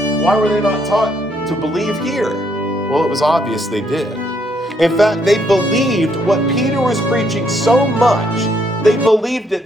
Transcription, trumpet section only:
Already playing: D5
0.43 B4
0.60 D5
1.29 A4
1.82 D5
2.00 B4
3.79 G#4
4.15 B4
4.69 D#5
4.87 E5
5.22 C#5
5.55 C#5
6.07 A4
6.23 C#5
6.92 C#5
7.44 C#5
7.61 C#5
7.95 A4
8.30 A4
8.82 C#5
8.98 C#5

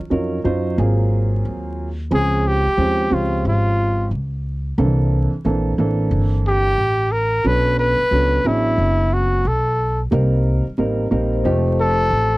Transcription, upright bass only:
0.11 F2
0.45 F#2
0.78 G#1
1.45 D#2
2.11 C#2
2.66 muted upright bass stroke
2.78 D#2
3.11 C#2
3.45 G#1
4.11 C#2
4.78 C2
5.33 muted upright bass stroke
5.45 A#1
5.78 A1
6.11 G1
6.78 A1
7.44 B1
8.00 muted upright bass stroke
8.11 C#2
8.45 A1
8.78 F#1
9.45 B1
10.12 C2
10.67 muted upright bass stroke
10.78 A1
11.11 A#1
11.45 F1
12.11 A1

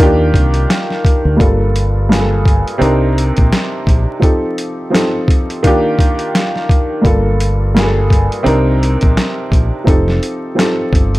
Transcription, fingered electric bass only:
0.00 D#2
0.34 C2
1.25 D2
1.40 G1
2.81 C2
3.38 A#1
3.87 A#1
7.05 G1
8.46 C2
9.03 A#1
9.52 A#1
9.87 F1
10.93 G1

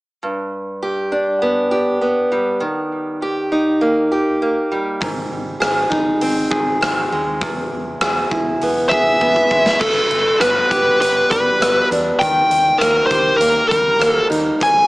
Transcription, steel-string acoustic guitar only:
0.23 G2
0.82 G4
1.12 D4
1.42 B3
1.71 G4
2.01 B3
2.32 G3
2.60 D#3
3.22 G4
3.52 D#4
3.81 A#3
4.12 G4
4.42 A#3
4.72 G3
5.01 G#2
5.60 G#4
5.90 D#4
6.22 C4
6.51 G#4
6.81 C4
7.12 G#3
7.42 E2
8.01 G#4
8.32 E4
8.63 B3
8.93 G#4
9.21 B3
9.51 G#3
9.80 G2
10.41 B3
10.71 G4
11.00 B3
11.30 G3
11.61 B3
11.91 D4
12.21 D#3
12.81 A#3
13.12 G4
13.40 A#3
13.71 G3
13.99 A#3
14.30 D#4
14.60 G#2

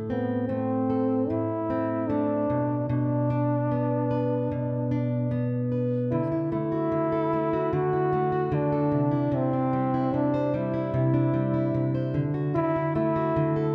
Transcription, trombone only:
0.10 B3
0.48 C4
1.29 E4
2.09 D4
2.90 D4
6.11 E4
6.53 E4
7.74 F#4
8.54 D4
9.36 C4
10.15 D4
10.57 E4
12.55 E4
12.96 E4

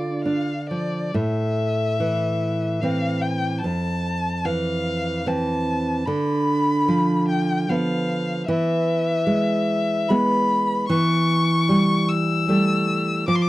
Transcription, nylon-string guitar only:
Already playing: D3 F4
0.25 D4
0.71 F3
1.14 A2
2.00 E3
2.83 E3 C4
3.64 F2
4.45 E3
5.26 E3 C4
6.07 D3
6.88 F3
7.69 F3 B3
8.48 E3
9.27 G#3
10.10 G#3 B3
10.89 E3
11.69 G3
12.49 G3 A3
13.28 F3

